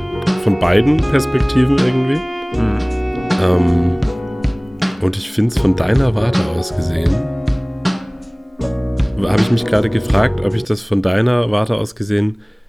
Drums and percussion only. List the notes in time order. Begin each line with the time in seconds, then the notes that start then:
0.26 snare, closed hi-hat
0.64 shaker
0.99 kick, closed hi-hat
1.39 kick, shaker
1.78 snare, closed hi-hat
2.15 shaker
2.54 closed hi-hat
2.79 snare
2.90 closed hi-hat, shaker
3.29 snare, closed hi-hat
3.67 shaker
4.03 kick, closed hi-hat
4.43 kick, shaker
4.82 snare, closed hi-hat
5.18 shaker
5.57 kick, closed hi-hat
5.94 kick, shaker
6.33 snare, closed hi-hat
6.71 shaker
7.06 kick, closed hi-hat
7.46 kick, shaker
7.85 snare, closed hi-hat
8.22 shaker
8.61 closed hi-hat
8.97 kick, shaker
9.37 snare, closed hi-hat
9.75 shaker
10.10 kick, closed hi-hat
10.50 shaker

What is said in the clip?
Von beiden Perspektiven irgendwie. Mhm. Ähm, und ich finde es von deiner Warte aus gesehen, habe ich mich gerade gefragt, ob ich das von deiner Warte aus gesehen